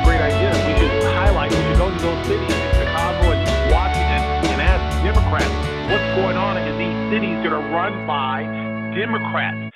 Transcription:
<<
  \new Staff \with { instrumentName = "Electric slide guitar" } { \time 4/4 \key a \major \tempo 4 = 123 fis''8 e''4 cis''2 r8 | r4 cis''8. d''8. e''4 fis''8~ | fis''2. r4 | cis''1~ |
cis''1 | }
  \new Staff \with { instrumentName = "Tonewheel organ" } { \time 4/4 \key a \major <cis' e' fis' a'>2.~ <cis' e' fis' a'>8 r8 | r1 | r1 | r1 |
r1 | }
  \new Staff \with { instrumentName = "Twelve-string acoustic guitar" } { \time 4/4 \key a \major <fis, cis e a cis' a'>8 <e a cis' a'>8 <fis, cis e a cis' a'>8 <e a cis' a'>8 <e a cis' a'>8 <e a cis' a'>8 <fis, cis e a cis' a'>8 <b e' fis'>8 | <e b e' fis'>8 <b e' fis'>8 <e b e' fis'>8 <b e' fis'>8 <e b e' fis'>8 <b e' fis'>8 <e b e' fis'>8 <a d' fis'>8 | <d fis a d' fis'>8 <a d' fis'>8 <d fis a d' fis'>8 <a d' fis'>8 <fis a d' fis'>8 <a d' fis'>8 <d fis a d' fis'>8 <a d' fis'>8 | <a cis' e' b'>1~ |
<a cis' e' b'>1 | }
  \new Staff \with { instrumentName = "Overdriven electric guitar" } { \time 4/4 \key a \major <fis, cis fis a cis' fis'>8 <fis a cis' fis'>8 <fis, cis fis a cis' fis'>8 <fis a cis' fis'>4. <fis a cis' fis'>8 <e, b, e b e' fis'>8 | <e, b, e b e' fis'>8 <e b e' fis'>8 <e, b, e b e' fis'>8 <e b e' fis'>4. <e b e' fis'>8 <d a d' fis'>8 | <d a d' fis'>8 <a d' fis'>8 <d a d' fis'>8 <a d' fis'>4. <d a d' fis'>8 <a d' fis'>8 | <a, e a cis' e'>1~ |
<a, e a cis' e'>1 | }
  \new Staff \with { instrumentName = "Fingered electric bass" } { \clef bass \time 4/4 \key a \major fis,,8 fis,,8 fis,,8 fis,,8 fis,,8 a,,8 dis,8 e,,8 | e,,8 e,,8 e,,8 e,,8 e,,8 fis,,8 cis,8 d,8 | d,8 d,8 d,8 d,8 d,8 fis,8 d,8 d8 | a,,1~ |
a,,1 | }
  \new DrumStaff \with { instrumentName = "Drums" } \drummode { \time 4/4 <hh bd>8 hh8 <hh sn>8 <hh bd>8 hh8 <hh bd>8 <hh sn>8 <hh bd>8 | hh8 hh8 <hh sn>8 <hh bd>8 hh8 <hh bd>8 <hh sn>8 <hh bd>8 | hh8 hh8 <hh sn>8 <hh bd>8 hh8 <hh bd>8 <hh sn>8 hh8 | r4 r4 r4 r4 |
r4 r4 r4 r4 | }
>>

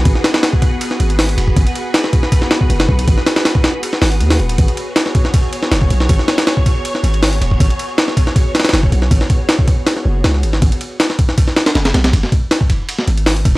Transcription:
<<
  \new Staff \with { instrumentName = "String machine" } { \time 4/4 \key gis \minor \tempo 4 = 159 << { b'1~ | b'1~ | b'1 | cis''1~ |
cis''1~ | cis''1~ | cis''1 | r1 |
r1 | } \\ { <b fis' gis'>1~ | <b fis' gis'>1~ | <b fis' gis'>1~ | <b fis' gis'>1~ |
<b fis' gis'>1~ | <b fis' gis'>1~ | <b fis' gis'>1 | r1 |
r1 | } >> }
  \new Staff \with { instrumentName = "808-style bass" } { \clef bass \time 4/4 \key gis \minor gis,,8 r2 gis,,4 dis,,8 | gis,,8 r2 r8 fis,,8 b,,8 | gis,,8 r2 gis,,8 dis,8 dis,,8 | gis,,8 r2 r8 fis,,8 b,,8 |
gis,,8 r2 gis,,4 dis,,8 | gis,,8 r2 r8 fis,,8 b,,8 | gis,,8 r2 fis,,8 cis,8 gis,,8 | gis,,8 r2 r8 fis,,8 b,,8 |
gis,,8 r2 gis,,4 dis,,8 | }
  \new DrumStaff \with { instrumentName = "Drums" } \drummode { \time 4/4 <bd cymr>16 sn16 <cymr sn>16 <cymr sn>16 <cymr sn>16 bd16 <bd cymr>8 cymr16 sn16 cymr16 cymr16 <hho sn>16 cymr16 cymr16 bd16 | <bd cymr>16 cymr16 cymr8 <cymr sn>16 sn16 <bd cymr>16 sn16 <bd cymr>16 sn16 <cymr sn>16 bd16 cymr16 <cymr sn>16 bd16 cymr16 | <bd cymr>16 sn16 <cymr sn>16 <cymr sn>16 <cymr sn>16 bd16 <cymr sn>8 cymr16 sn16 <hho sn>16 cymr16 cymr16 <hho sn>16 cymr16 cymr16 | <bd cymr>16 cymr16 cymr8 <cymr sn>16 sn16 <bd cymr>16 sn16 <bd cymr>8 cymr16 sn16 <cymr sn>16 bd16 cymr16 sn16 |
<bd cymr>16 sn16 <cymr sn>16 <cymr sn>16 <cymr sn>16 bd16 <bd cymr>8 cymr16 sn16 cymr16 cymr16 <hho sn>16 cymr16 cymr16 bd16 | <bd cymr>16 cymr16 cymr8 <cymr sn>16 sn16 <bd cymr>16 sn16 <bd cymr>8 <cymr sn>32 <cymr sn>32 <cymr sn>32 <cymr sn>32 <cymr sn>16 bd16 cymr16 sn16 | <bd cymr>16 sn16 <bd cymr>8 <cymr sn>16 bd16 <bd cymr>8 <cymr sn>16 sn8. <cymr sn>16 sn16 cymr16 sn16 | <bd cymr>16 cymr16 cymr8 <cymr sn>16 sn16 <bd cymr>16 sn16 <bd cymr>16 sn16 <cymr sn>16 <cymr sn>16 <cymr sn>16 <cymr sn>16 <cymr sn>16 <cymr sn>16 |
<bd cymr>16 sn16 <bd cymr>8 <cymr sn>16 bd16 <bd cymr>8 cymr16 sn16 cymr16 cymr16 <hho sn>16 cymr16 <bd cymr>8 | }
>>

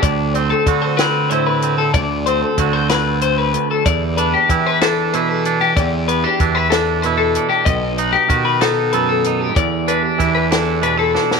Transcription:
<<
  \new Staff \with { instrumentName = "Clean electric guitar" } { \time 6/8 \key e \minor \tempo 4. = 63 d''8 c''16 a'8 c''16 b'8 c''16 b'8 a'16 | d''8 c''16 a'8 c''16 b'8 c''16 b'8 a'16 | d''8 b'16 g'8 b'16 a'8 b'16 a'8 g'16 | d''8 b'16 g'8 b'16 a'8 b'16 a'8 g'16 |
dis''8 b'16 g'8 b'16 a'8 b'16 a'8 g'16 | d''8 b'16 g'8 b'16 a'8 b'16 a'8 g'16 | }
  \new Staff \with { instrumentName = "Clean electric guitar" } { \time 6/8 \key e \minor << { r8 c'8 fis'8 c'8 e'8 c'8 | r8 c'8 fis'2 | r8 d'8 e'8 d'8 e'8 d'8 | r8 b16 d'16 d'16 e'16 d'8 e'8 d'8 |
r8 dis'8 fis'8 dis'8 a'8 dis'8 | r8 d'8 e'8 d'8 d'16 e'16 d'8 | } \\ { d,4 d4 a,4 | d,4 d4. d,8 | e,4 e4 b,4 | e,4 e4 b,4 |
b,4 dis4 fis,4 | e,4 e4 b,4 | } >> }
  \new Staff \with { instrumentName = "Fingered electric bass" } { \clef bass \time 6/8 \key e \minor d,4 d2 | d,4 d,2 | e,4 e2 | e,4 e,2 |
b,,4 b,2 | e,4 e,2 | }
  \new DrumStaff \with { instrumentName = "Drums" } \drummode { \time 6/8 <hh bd>8 hh8 <hh bd>8 <hh sn>8 hh8 hh8 | <hh bd>8 hh8 <hh bd>8 <hh sn>8 hh8 hh8 | <hh bd>8 hh8 <hh bd>8 <hh sn>8 hh8 hh8 | <hh bd>8 hh8 <hh bd>8 <hh sn>8 hh8 hh8 |
<hh bd>8 hh8 <hh bd>8 <hh sn>8 hh8 hh8 | <hh bd>8 hh8 <hh bd>8 <hh sn>8 hh8 sn16 sn16 | }
>>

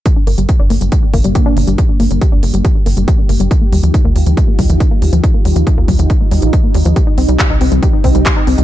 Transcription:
<<
  \new Staff \with { instrumentName = "Analog synth pad" } { \time 4/4 \key g \minor \tempo 4 = 139 << { g'1~ | g'1~ | g'1~ | g'1 |
g'1 | } \\ { <bes d'>1~ | <bes d'>1 | <ees' f'>1~ | <ees' f'>1 |
c'1 | } >> }
  \new Staff \with { instrumentName = "Synth pluck" } { \time 4/4 \key g \minor g'16 d'16 bes16 g16 g'16 d'16 bes16 g16 g'16 d'16 bes16 g16 g'16 d'16 bes16 g16 | g'16 d'16 bes16 g16 g'16 d'16 bes16 g16 g'16 d'16 bes16 g16 g'16 d'16 bes16 g16 | ees'16 bes16 g16 f16 ees'16 bes16 g16 f16 ees'16 bes16 g16 f16 ees'16 bes16 g16 f16 | ees'16 bes16 g16 f16 ees'16 bes16 g16 f16 ees'16 bes16 g16 f16 ees'16 bes16 g16 f16 |
g'16 ees'16 c'16 g16 g'16 ees'16 c'16 g16 g'16 ees'16 c'16 g16 g'16 ees'16 c'16 g16 | }
  \new Staff \with { instrumentName = "Analog synth bass" } { \clef bass \time 4/4 \key g \minor r8 g,,16 g,,16 r16 g,,16 g,,16 g,,16 r8 g,,16 g,,16 r8 g,,16 g,,16 | r8 g,,16 g,,16 r16 g,,16 g,,16 g,,16 r8 g,,16 g,,16 r8 g,,16 g,,16 | r8 ees,16 ees,16 r16 ees,16 ees,16 ees,16 r8 ees,16 ees,16 r8 ees,16 ees,16 | r8 ees,16 ees,16 r16 ees,16 ees,16 ees,16 r8 ees,16 bes,,16 r8 ees,16 ees,16 |
r8 c,16 c,16 r16 c,16 c,16 c,16 r8 c,16 c,16 r8 c,16 c,16 | }
  \new DrumStaff \with { instrumentName = "Drums" } \drummode { \time 4/4 <hh bd>8 hho16 hh16 <hh bd>8 hho16 hh16 <hh bd>8 <hho bd>16 hh16 <hh bd>8 hho16 hh16 | <hh bd>8 hho16 hh16 <hh bd>8 hho16 hh16 <hh bd>8 hho16 hh16 <hh bd>8 hho16 hh16 | <hh bd>8 hho16 hh16 <hh bd>8 hho16 hh16 <hh bd>8 <hho bd>16 hh16 <hh bd>8 hho16 hh16 | <hh bd>8 hho16 hh16 <hh bd>8 <hho bd>16 hh16 <hh bd>8 hho16 hh16 <hh bd>8 hho16 hh16 |
<hh bd>8 hho16 hh16 <hc hh bd>8 hho16 hh16 <hh bd>8 <hho bd>16 hh16 <hc hh bd>8 hho16 hh16 | }
>>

